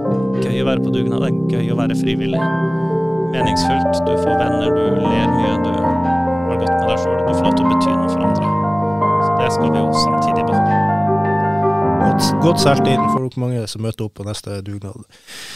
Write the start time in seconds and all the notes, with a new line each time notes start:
Already playing: D3 C4 G#4 A#4 D5
0.05 C2 C5
0.36 G4
0.64 C4
0.92 G4
1.20 E3
1.48 G4
1.78 C4
2.04 G4
2.33 E3 E5 A5
2.38 C6 G6
2.61 G4
2.90 A4
3.17 G4
3.40 F2 A5
3.64 G5
3.85 D5
4.06 A4
4.26 D4 G5
4.46 D5
4.66 A4
4.85 C2
5.04 F2 A#3 C4 D4 A#5
5.24 A5
5.43 C5
5.63 A#4
5.84 F2 A#5
6.05 G5
6.27 C5
6.46 A#4
6.66 G5
6.86 C5
7.05 A#4
7.26 F2
7.45 F2 G#3 C4 A#5
7.65 C6
7.85 C#5
8.05 A#4
8.24 G#1 A#5
8.44 C6
8.63 F5
8.82 A#4
9.01 G#3 C6
9.20 F5
9.39 A#4
9.57 D#2
9.76 F5
9.95 C6
10.13 F5
10.32 A#4
10.52 G#1 G5
10.71 A5
10.89 F5
11.07 G4
11.25 A5
11.44 F5
11.63 G4
11.82 F2
12.00 G#1 G3 C4 G5
12.21 A#5
12.40 F5
12.59 G4
12.78 D2 F5
12.98 C6